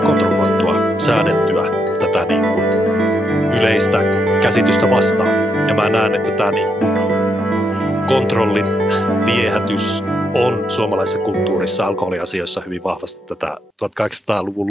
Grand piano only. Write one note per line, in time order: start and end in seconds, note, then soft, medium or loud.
0.02 0.20 A3 medium
0.31 0.49 G3 medium
0.59 0.77 A3 medium
1.02 1.20 D3 medium
1.16 1.34 E3 medium
2.29 2.47 A3 medium
2.58 2.75 G3 medium
2.86 3.04 A3 medium
3.29 3.46 D3 medium
4.55 4.73 A3 medium
4.84 5.02 G3 medium
5.12 5.30 A3 medium
5.54 5.72 D3 medium
6.81 7.00 A3 medium
7.10 7.28 G3 medium
7.39 7.57 A3 medium
7.81 7.99 D3 medium
9.08 9.26 A3 medium
9.36 9.54 G3 soft
9.64 9.83 A3 soft
10.06 10.25 D3 soft
11.34 11.61 F#3 medium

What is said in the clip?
kontrolloitua, säädeltyä tätä niin kuin yleistä käsitystä vastaan. Ja mä näen, että tämä niin kuin kontrollin viehätys on suomalaisessa kulttuurissa alkoholiasioissa hyvin vahvasti tätä 1800-luvun